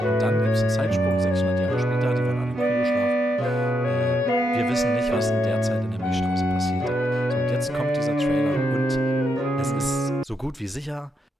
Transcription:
0.00 A2 A3 C#4 F#4 B4
0.45 C#5
0.87 F#2 D5
1.30 C#5
1.68 G#3 D4 G#4
1.73 B2 B4
2.58 B3 D5
3.38 G#3 C#4 F4
3.43 B2 C5
3.47 B4
3.84 C#5
4.28 B3 F5
4.71 D5
5.09 A2 A3 C#4 F#4
5.13 A2 C#5
5.99 F#2 F#5
6.80 G#3 D4 F#4
6.85 B2 B4
7.30 C#5
7.69 D3 D5
8.14 D5
8.19 C#5
8.50 G#3 D#4 F#4
8.54 C3 C5
9.21 B4
9.26 A#4
9.36 B3 C#4 F4
9.41 C#3 G#4
10.08 F4

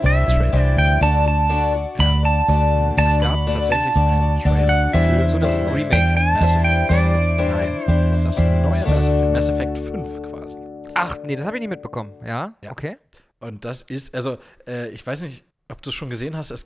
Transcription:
0.02 C2 G3 D4 E4 C5 E5
0.26 B1 G3 D4 E4 C5
0.52 C2 C3 E3 G3 D4 E4 C5
0.61 D5
0.77 D2 G5
1.01 D2 D3 A3 D4 F#4 D5 A5
1.25 D4 F#4 D5 A5
1.49 D3 A3 D4 F#4 D5
1.74 D4 F#4 D5
1.99 D2 A3 D4 F#4 D5 B5
2.23 D4 F#4 D5 A5
2.48 D2 D3 A3 D4 F#4 D5
2.97 D2 D3 A3 D4 F#4 D5 A5
3.21 D4 F#4 D5 B5
3.47 D3 A3 D4 F#4 D5
3.70 D4 F#4 D5 A5
3.95 D2 A3 D4 F#4 D5
4.19 D4 F#4 D5
4.45 D2 D3 A3 D4 F#4 D5
4.69 F#5
4.93 E2 E3 G3 D4 E4 C5 E5
5.18 D4 E4 C5
5.42 E3 G3 D4 E4 C5
5.67 D4 E4 C5
5.92 E2 G3 D4 E4 C5 G5
6.16 D4 E4 C5 A5
6.41 E2 E3 G3 D4 E4 C5
6.64 G5
6.89 E2 E3 G3 D4 E4 C5 D5
7.14 D4 E4 C5
7.38 E3 G3 D4 E4 C5
7.63 D4 E4 C5
7.85 E2 G3 D4 E4 C5
7.89 C5
8.12 D4 E4 C5
8.36 E2 E3 G3 D4 E4 C5
8.82 D3 A3
8.87 D2 D4
8.92 F#4 A4

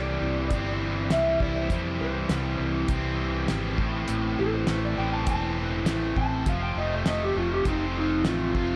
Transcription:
Already playing: C2 C3 E3 G3 C4 E4 G4 C5 D5 E5
0.21 C2 E3
0.50 G1 C3 E3 G3 C4 E4, kick, closed hi-hat
0.82 E3
1.10 C2 G3 E5, snare, closed hi-hat
1.40 C2 E4 D5, kick
1.56 C5
1.70 F2 C3 E3 G3 C4 E4 G4 C5 E5, kick, closed hi-hat
2.01 C2 E3 C5
2.29 C2 G3, snare, closed hi-hat
2.59 C2 E3
2.88 C2 C3 E3 G3 C4 E4, kick, closed hi-hat
3.20 E3
3.48 G#1 G3, snare, closed hi-hat
3.78 A1 A2 E3 A3 C4 E4 A4 C5, kick
4.08 A1 A2, closed hi-hat
4.39 A1 E3 A4
4.53 C5
4.67 A1 A3, snare, closed hi-hat
4.85 D5
4.97 A1 A2 E3 A3 C4 E4 G5
5.13 A5
5.27 E1 C4 A5, kick, closed hi-hat
5.58 E3
5.86 A1 A3, snare, closed hi-hat
6.16 A1 E4 A5, kick
6.46 F1 F2 C3 F3 A3 C4 F4 A4 C5 F5, kick, closed hi-hat
6.63 G5
6.76 F1 A3 D#5
6.93 C5
7.06 F1 A3 D#5, snare, closed hi-hat
7.23 G4
7.36 F1 F3 F4
7.53 G4
7.65 F1 F2 C3 F3 A3 C4 D#4 F4, kick, closed hi-hat
7.96 F3 D#4
8.25 A1 A3 F4, snare, closed hi-hat
8.55 F1 F4, kick

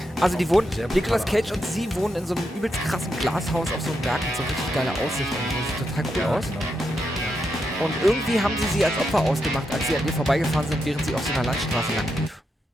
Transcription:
0.09 D#1
0.17 snare, open hi-hat
0.26 E1, kick
0.36 D#1, open hi-hat
0.45 D#1
0.54 D#1, kick, open hi-hat
0.64 D#1
0.72 D#1, kick, open hi-hat
0.82 D#1
0.90 D#1, snare, open hi-hat
1.00 D#1
1.09 E1, kick, open hi-hat
1.27 kick, open hi-hat
1.45 D#1, open hi-hat
1.54 D#1, kick
1.62 D#1, snare, open hi-hat
1.73 D#1
1.81 muted picked electric bass stroke, open hi-hat
1.91 A1, kick
1.99 D#1, open hi-hat
2.11 D#1
2.18 D#1, open hi-hat
2.29 D#1
2.36 D#1, snare, open hi-hat
2.55 open hi-hat
2.66 D#1
2.73 D#1 D#2, kick, open hi-hat
2.84 D#1 D#2
2.93 D#1 D#2, open hi-hat
3.02 D#1 D#2
3.12 snare, open hi-hat
3.19 E1 E2, kick
3.29 D#1 D#2, open hi-hat
3.38 D#1 D#2
3.47 D#1 D#2, kick, open hi-hat
3.56 D#1 D#2
3.66 D#1 D#2, kick, open hi-hat
3.75 D#1 D#2
3.84 D#1 D#2, snare, open hi-hat
3.94 D#1 D#2
4.03 E1 E2, kick, open hi-hat
4.21 B1 B2, kick, open hi-hat
4.40 D#1 D#2, open hi-hat
4.49 E1 E2, kick
4.58 snare, open hi-hat
4.68 D#1 D#2, kick
4.76 F#1 F#2, open hi-hat
4.95 D#1 D#2, kick, open hi-hat
5.04 F#1 F#2
5.13 C#2 C#3, open hi-hat
5.31 B1 B2, snare, open hi-hat
5.49 C#2 C#3, kick, open hi-hat
5.69 D#1 D#2, kick, open hi-hat
5.77 D#1 D#2
5.87 D#1 D#2, open hi-hat
5.96 D#1 D#2
6.04 snare, open hi-hat
6.15 E1 E2, kick
6.24 D#1 D#2, open hi-hat
6.34 D#1 D#2
6.43 D#1 D#2, kick, open hi-hat
6.52 D#1 D#2
6.61 D#1 D#2, kick, open hi-hat
6.71 D#1 D#2
6.80 D#1 D#2, snare, open hi-hat
6.89 D#1 D#2
6.98 E1 E2, kick, open hi-hat
7.16 B1 B2, kick, open hi-hat
7.35 D#1 D#2, open hi-hat
7.44 E1 E2, kick
7.54 snare, open hi-hat
7.62 D#1 D#2, kick
7.72 F#1 F#2, open hi-hat
7.89 D#1 D#2, snare
7.98 F#1 F#2
8.08 C#2 C#3, kick
8.26 B1 B2, mid tom
8.44 C#2 C#3, floor tom
8.62 D#1 D#2, kick, crash
8.71 D#1 D#2, kick
8.81 A1 A2, kick, ride
8.99 C#2 C#3, snare, ride
9.08 D#1 D#2, kick
9.18 D#1 D#2, kick, ride
9.27 D#1 D#2, kick
9.36 ride
9.45 A#1 A#2, kick
9.54 D#1 D#2, kick, ride
9.72 D#1 D#2, snare, ride
9.80 B1 B2, kick
9.89 D#1 D#2, kick, ride
9.98 D#1 D#2, kick
10.08 D#1 D#2, kick, ride
10.26 D#1 D#2, kick, ride
10.44 D#1 D#2, snare, ride
10.53 D#1 D#2, kick
10.63 ride
10.71 D#1 D#2, kick
10.81 ride
10.98 D#1 D#2, kick, ride
11.07 D#1 D#2, kick
11.17 snare, ride
11.25 B1 B2, kick
11.35 D#1 D#2, kick, ride
11.43 D#1 D#2, kick
11.52 D#1 D#2, kick, ride
11.62 D#1 D#2, kick
11.71 A1 A2, kick, ride
11.89 C#2 C#3, snare, ride
11.99 D#1 D#2, kick
12.08 D#1 D#2, kick, ride
12.16 D#1 D#2, kick

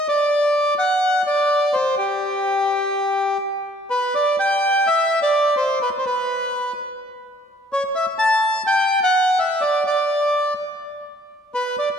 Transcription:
0.08 D5
0.79 F#5
1.27 D5
1.73 C5
1.98 G4
3.90 B4
4.15 D5
4.39 G5
4.87 E5
5.22 D5
5.57 C5
5.82 B4
5.98 C5
6.06 B4
7.73 C#5
7.95 E5
8.19 A5
8.67 G5
9.04 F#5
9.39 E5
9.61 D5
9.87 D5
11.54 B4
11.79 D5

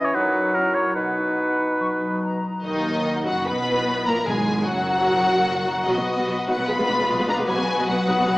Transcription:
Already playing: E2 E3 C#4 E4 C#5 G#5
0.05 C#5
0.14 F#2 F#3 D#4 B4 F#5
0.33 F#4 B4
0.54 F#2 E4 A#4
0.74 F#4 C#5
0.95 B2 D#4 B4
1.17 D#4
1.37 B4 F#5
1.59 D#4
1.79 F#3 C#6
2.00 D#4
2.11 B5
2.22 B4 A#5
2.43 D#4
2.64 D#2 B2 D#3 D#4 D#5
2.75 D#4
2.85 F#4
2.95 B4
3.05 D#5
3.15 F#5
3.25 F#1 F#2 F#3 F#4 F#5 B5
3.37 F#5
3.46 B1 B2 B3 B4 B5
3.57 C#4
3.68 E4
3.77 B4
3.87 C#5
3.96 E5
4.07 A#1 A#2 A#3 A#4 A#5 B5
4.17 E5
4.26 G#1 G#2 B2 G#3 G#4 G#5
4.36 C#4
4.47 F#4
4.56 A#4
4.66 F#1 F#2 F#3 F#4 C#5 F#5
4.77 F#5
4.87 A#5
4.97 F#5
5.07 B2
5.18 C#4
5.28 F#4
5.38 A#4
5.48 C#5
5.58 F#5
5.67 A#5
5.77 F#5
5.86 B1 B2 F#3 F#4 B4 D#5
5.97 B2 F#3 B3
6.07 F#4
6.17 B2 F#3 B3 B4
6.27 B1 B2 F#3 F#4
6.38 F#5
6.47 B1 B2 F#3 D#4 F#5 B5
6.58 B2 F#3 B3 F#5
6.68 B1 B2 G#3 F4 B5
6.78 B2 G#3 B3
6.89 B1 B2 G#3 D4 F4
6.99 B2 G#3 B3 D5
7.09 B1 B2 G#3 G#4
7.19 B2 G#3 B3 F5
7.28 B1 B2 G#3 D4 A#5 D6
7.38 B2 G#3 B3 F5
7.47 B1 B2 F#3 F#4 G#5
7.57 B2 F#3 B3
7.68 F#4
7.78 B2 F#3 B3 D#5
7.87 B1 B2 F#3 F#4 F#5
7.97 F#5
8.07 B1 B2 F#3 D#4 D#6
8.17 B2 F#3 B3 F#5
8.27 B1 B2 F#3 B3

